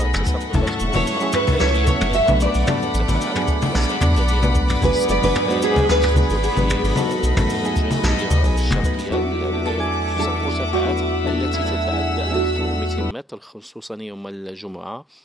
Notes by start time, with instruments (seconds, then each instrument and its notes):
Already playing: analog synth bass B1, synth keys F#3 A3 B3 D#4 G#4, string section A3 D#5 F#5 B5
0.00 cabasa
0.14 analog synth bass F#1, mid tom, cabasa
0.26 synth keys F#3 A3 B3 D#4 B4, kick, cabasa
0.40 cabasa
0.52 analog synth bass F#1, synth keys F#3 A3 C#4 E4 A4, string section A3 E5 C#6, nylon-string guitar A4, kick, open hi-hat, high conga, cabasa
0.67 mid tom, cabasa
0.80 analog synth bass E1, cabasa
0.93 analog synth bass E1, synth keys F#3 A3 C#4 E4 A4, nylon-string guitar C#5, open hi-hat, high conga, low conga, cabasa
1.06 open hi-hat, cabasa
1.20 synth keys F#3 A3 C#4 E4 G#4, cabasa
1.32 nylon-string guitar B4, mid tom, cabasa
1.47 kick, open hi-hat, high conga, cabasa
1.59 analog synth bass C#2, synth keys F#3 A3 C#4 E4 A4, nylon-string guitar C#5, snare, open hi-hat, cabasa
1.74 cabasa
1.87 synth keys F#3 A3 C#4 E4 A4, nylon-string guitar C#5, kick, high conga, cabasa
2.00 analog synth bass F#1, mid tom, open hi-hat, cabasa
2.13 nylon-string guitar E5, open hi-hat, cabasa
2.27 analog synth bass B1, synth keys F#3 A3 B3 D4 B4, high conga, cabasa
2.40 string section D5 B5, nylon-string guitar D5, cabasa
2.54 analog synth bass B1, open hi-hat, cabasa
2.67 synth keys F#3 A3 B3 D4 A4, mid tom, open hi-hat, high conga, cabasa
2.82 cabasa
2.94 analog synth bass A1, cabasa
3.08 analog synth bass A1, synth keys F#3 A3 B3 D4 A4, open hi-hat, high conga, low conga, cabasa
3.21 open hi-hat, cabasa
3.34 synth keys F#3 A3 B3 D4 G#4, mid tom, cabasa
3.48 kick, cabasa
3.62 open hi-hat, high conga, cabasa
3.74 analog synth bass B1, synth keys F#3 A3 B3 D4 A4, snare, open hi-hat, cabasa
3.89 cabasa
4.00 analog synth bass E2, synth keys F#3 A3 B3 D4 A4, mid tom, high conga, cabasa
4.16 analog synth bass B1, open hi-hat, cabasa
4.28 open hi-hat, cabasa
4.41 synth keys F#3 A3 B3 D4 B4, high conga, cabasa
4.55 kick, cabasa
4.68 mid tom, open hi-hat, cabasa
4.81 analog synth bass G#1, synth keys F#3 G#3 B3 D4 G#4, string section G#4, nylon-string guitar B4, kick, open hi-hat, high conga, cabasa
4.96 cabasa
5.09 analog synth bass F#1, nylon-string guitar D5, cabasa
5.21 analog synth bass F#1, synth keys F#3 G#3 B3 D4 G#4, nylon-string guitar B4, open hi-hat, high conga, low conga, cabasa
5.35 mid tom, open hi-hat, cabasa
5.48 synth keys F#3 G#3 B3 D4 F#4, cabasa
5.62 nylon-string guitar G#4, cabasa
5.76 kick, open hi-hat, high conga, cabasa
5.88 analog synth bass D2, synth keys F#3 G#3 B3 D4 G#4, nylon-string guitar B4, snare, open hi-hat, cabasa
6.03 mid tom, cabasa
6.15 synth keys F#3 G#3 B3 D4 G#4, kick, high conga, cabasa
6.30 analog synth bass G#1, open hi-hat, cabasa
6.43 nylon-string guitar G#4, open hi-hat, cabasa
6.56 analog synth bass G#1, synth keys F#3 G#3 B3 D4 B4, high conga, cabasa
6.70 mid tom, cabasa
6.83 analog synth bass G#1, open hi-hat, cabasa
6.95 synth keys F#3 A3 B3 D#4 A4, string section A3 D#5, nylon-string guitar F#4, open hi-hat, high conga, cabasa
7.11 cabasa
7.23 analog synth bass B1, cabasa
7.36 analog synth bass A1, synth keys F#3 A3 B3 D#4 A4, mid tom, open hi-hat, high conga, low conga, cabasa
7.50 open hi-hat, cabasa
7.63 synth keys F#3 A3 B3 D#4 G#4, cabasa
7.76 kick, cabasa
7.91 open hi-hat, high conga, cabasa
8.02 analog synth bass B1, synth keys F#3 A3 B3 D#4 A4, snare, mid tom, open hi-hat, cabasa
8.19 cabasa
8.30 analog synth bass D#2, high conga, cabasa
8.43 analog synth bass B1, synth keys F#3 A3 B3 D#4 G#4, kick, open hi-hat, cabasa
8.57 open hi-hat, cabasa
8.71 analog synth bass F#1, mid tom, high conga, cabasa
8.83 synth keys F#3 A3 B3 D#4 B4, kick, cabasa
8.98 open hi-hat, cabasa
9.09 analog synth bass E2, synth keys F#3 B3 D4 E4 A4, string section A3 E5 F#5 D6, nylon-string guitar F#4
9.51 synth keys F#3 B3 D4 E4 A4
9.65 nylon-string guitar A4
9.77 synth keys F#3 B3 D4 E4 G#5
10.17 synth keys F#3 B3 D4 E4 A4, nylon-string guitar A4
10.43 synth keys F#3 B3 D4 E4 A4
10.73 nylon-string guitar F#4
10.84 synth keys F#3 B3 D4 E4 B4
11.24 synth keys F#3 B3 D4 E4 A4, nylon-string guitar D4, string section E6
11.54 nylon-string guitar E4
11.64 synth keys F#3 B3 D4 E4 A4
11.90 synth keys F#3 B3 D4 E4 G#4
12.27 synth keys F#3, nylon-string guitar G#4
12.31 synth keys B3 D4 E4 A4, nylon-string guitar F#4
12.58 synth keys F#3 B3 D4 E4 A4
12.98 synth keys F#3 B3 D4 E4 B4